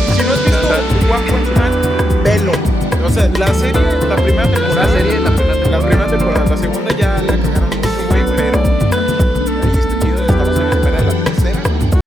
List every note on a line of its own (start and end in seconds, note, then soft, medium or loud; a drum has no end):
0.00 0.18 B1 loud
0.00 1.56 F#3 medium
0.00 0.53 A3 medium
0.00 1.54 A3 medium
0.00 1.54 B3 medium
0.00 1.56 B3 medium
0.00 1.58 C#4 medium
0.00 1.57 D4 medium
0.00 3.70 D4 medium
0.00 1.57 G4 medium
0.00 1.58 A4 medium
0.00 0.22 D5 loud
0.00 downlifter medium
0.08 mid tom loud
0.08 high conga medium
0.08 shaker medium
0.19 0.76 B4 loud
0.19 cross-stick loud
0.19 shaker medium
0.35 high conga medium
0.35 shaker medium
0.47 0.88 B1 loud
0.47 kick loud
0.47 low conga medium
0.47 shaker medium
0.63 high conga medium
0.63 shaker medium
0.74 1.02 A4 medium
0.74 shaker medium
0.90 1.03 A1 medium
0.90 mid tom medium
0.90 high conga medium
0.90 shaker medium
1.01 1.28 B1 loud
1.01 1.42 A4 loud
1.01 kick loud
1.01 shaker medium
1.17 shaker medium
1.28 1.55 B1 medium
1.28 low conga medium
1.28 shaker medium
1.44 2.50 B4 loud
1.44 shaker soft
1.56 1.97 E2 loud
1.56 3.72 E3 medium
1.56 1.79 F#3 medium
1.56 3.72 G3 loud
1.56 1.79 B3 medium
1.56 1.79 D4 medium
1.56 1.79 E4 medium
1.56 1.79 G4 medium
1.56 3.72 F#5 medium
1.56 kick loud
1.56 low conga medium
1.56 shaker medium
1.72 shaker medium
1.83 2.71 B3 medium
1.83 2.72 D4 medium
1.83 2.72 E4 medium
1.83 1.91 F#4 medium
1.83 high conga medium
1.83 shaker loud
1.91 2.75 G4 medium
1.99 2.36 D2 medium
1.99 cross-stick medium
1.99 shaker medium
2.10 kick loud
2.10 shaker medium
2.26 mid tom loud
2.26 high conga medium
2.26 shaker medium
2.37 shaker medium
2.53 cross-stick loud
2.53 snare medium
2.53 high conga medium
2.53 shaker medium
2.65 kick loud
2.65 low conga medium
2.65 shaker medium
2.81 high conga medium
2.81 shaker medium
2.92 3.19 D2 medium
2.92 cross-stick loud
2.92 shaker medium
3.08 mid tom medium
3.08 high conga medium
3.08 shaker medium
3.19 3.46 B1 loud
3.19 kick loud
3.19 shaker medium
3.35 snare medium
3.35 shaker medium
3.46 3.73 D2 loud
3.46 3.73 A4 medium
3.46 snare medium
3.46 low conga medium
3.46 shaker medium
3.62 shaker soft
3.74 4.16 D2 loud
3.74 5.90 D3 medium
3.74 3.97 F3 medium
3.74 8.06 F3 loud
3.74 3.97 C4 medium
3.74 5.90 C4 medium
3.74 3.97 D4 medium
3.74 5.90 E4 medium
3.74 3.97 E4 medium
3.74 3.97 A4 medium
3.74 4.15 B4 loud
3.74 kick loud
3.74 low conga medium
3.74 shaker medium
3.90 shaker medium
4.01 4.89 F3 medium
4.01 4.90 C4 medium
4.01 4.90 D4 medium
4.01 4.90 E4 medium
4.01 4.90 A4 medium
4.01 high conga medium
4.01 shaker loud
4.17 4.55 D2 loud
4.17 4.54 C5 loud
4.17 cross-stick medium
4.17 shaker medium
4.28 kick loud
4.28 shaker medium
4.44 mid tom loud
4.44 high conga medium
4.44 shaker medium
4.56 5.13 B4 loud
4.56 cross-stick loud
4.56 shaker loud
4.72 high conga medium
4.72 shaker medium
4.83 5.25 D2 loud
4.83 kick loud
4.83 low conga medium
4.83 shaker medium
4.99 high conga medium
4.99 shaker medium
5.10 5.38 A4 loud
5.10 shaker medium
5.26 5.37 C2 medium
5.26 mid tom medium
5.26 high conga medium
5.26 shaker medium
5.37 5.64 D2 loud
5.37 5.83 C5 loud
5.37 kick loud
5.37 shaker medium
5.53 shaker medium
5.64 5.91 D2 loud
5.64 low conga medium
5.64 shaker medium
5.80 6.90 D5 loud
5.80 shaker soft
5.92 6.34 G1 loud
5.92 6.15 G3 medium
5.92 8.08 G3 medium
5.92 6.15 A#3 medium
5.92 6.15 D4 medium
5.92 6.15 F4 medium
5.92 8.08 A4 medium
5.92 6.16 A4 medium
5.92 8.08 A#4 loud
5.92 kick loud
5.92 low conga medium
5.92 shaker medium
6.08 shaker medium
6.19 7.08 G3 medium
6.19 7.08 A#3 medium
6.19 7.08 D4 medium
6.19 7.08 F4 medium
6.19 7.08 C5 medium
6.19 high conga medium
6.19 shaker medium
6.35 6.73 A1 medium
6.35 cross-stick medium
6.35 shaker medium
6.47 kick loud
6.47 shaker medium
6.62 high conga medium
6.62 shaker medium
6.74 shaker medium
6.90 cross-stick loud
6.90 snare medium
6.90 high conga medium
6.90 shaker medium
7.01 kick loud
7.01 low conga medium
7.01 shaker medium
7.17 high conga medium
7.17 shaker medium
7.28 7.55 A1 loud
7.28 cross-stick medium
7.28 shaker medium
7.44 high conga medium
7.44 shaker medium
7.56 7.85 G1 loud
7.56 kick loud
7.56 shaker medium
7.72 snare medium
7.72 shaker medium
7.83 8.09 A1 medium
7.83 8.13 A4 loud
7.83 snare medium
7.83 open hi-hat medium
7.83 high conga medium
7.83 low conga medium
7.83 shaker medium
7.99 shaker soft
8.10 8.52 B1 loud
8.10 8.33 F#3 medium
8.10 10.27 A3 medium
8.10 8.33 B3 medium
8.10 10.27 B3 medium
8.10 8.33 C#4 medium
8.10 10.27 D4 medium
8.10 8.34 D4 medium
8.10 8.34 A4 medium
8.10 8.56 B4 loud
8.10 kick loud
8.10 low conga medium
8.10 shaker medium
8.27 shaker medium
8.38 9.26 F#3 medium
8.38 9.26 A3 medium
8.38 9.26 B3 medium
8.38 9.26 D4 medium
8.38 9.27 A4 medium
8.38 high conga medium
8.38 shaker loud
8.54 8.91 B1 loud
8.54 8.92 D5 loud
8.54 cross-stick medium
8.54 shaker medium
8.65 kick loud
8.65 shaker medium
8.80 mid tom loud
8.80 high conga medium
8.80 shaker medium
8.92 9.49 B4 loud
8.92 cross-stick loud
8.92 shaker medium
9.08 high conga medium
9.08 shaker medium
9.19 9.61 B1 loud
9.19 kick loud
9.19 low conga medium
9.19 shaker medium
9.35 high conga medium
9.35 shaker medium
9.46 9.75 A4 medium
9.46 shaker medium
9.62 9.76 A1 medium
9.62 mid tom medium
9.62 high conga medium
9.62 shaker medium
9.73 10.00 B1 loud
9.73 10.20 A4 medium
9.73 kick loud
9.73 shaker medium
9.90 shaker medium
10.01 10.28 B1 medium
10.01 low conga medium
10.01 shaker medium
10.17 11.27 B4 loud
10.17 shaker medium
10.28 10.70 E2 loud
10.28 12.01 E3 medium
10.28 10.51 F#3 medium
10.28 10.51 B3 medium
10.28 12.01 D4 medium
10.28 10.52 D4 medium
10.28 10.52 E4 medium
10.28 10.52 G4 medium
10.28 12.01 F#5 medium
10.28 12.01 G5 medium
10.28 kick loud
10.28 low conga medium
10.28 shaker medium
10.45 shaker medium
10.56 11.44 F#3 medium
10.56 11.44 B3 medium
10.56 11.44 D4 medium
10.56 11.45 E4 medium
10.56 10.64 G4 medium
10.56 high conga medium
10.56 shaker loud
10.64 11.48 A4 medium
10.72 11.09 D2 medium
10.72 cross-stick medium
10.72 shaker medium
10.83 kick loud
10.83 shaker medium
10.98 mid tom loud
10.98 high conga medium
10.98 shaker medium
11.10 shaker medium
11.26 cross-stick loud
11.26 snare medium
11.26 high conga medium
11.26 shaker medium
11.38 kick loud
11.38 low conga medium
11.38 shaker medium
11.53 high conga medium
11.53 shaker medium
11.65 11.91 D2 medium
11.65 cross-stick loud
11.65 shaker medium
11.81 mid tom medium
11.81 high conga medium
11.81 shaker medium
11.92 12.01 B1 loud
11.92 12.01 G4 medium
11.92 kick loud
11.92 shaker medium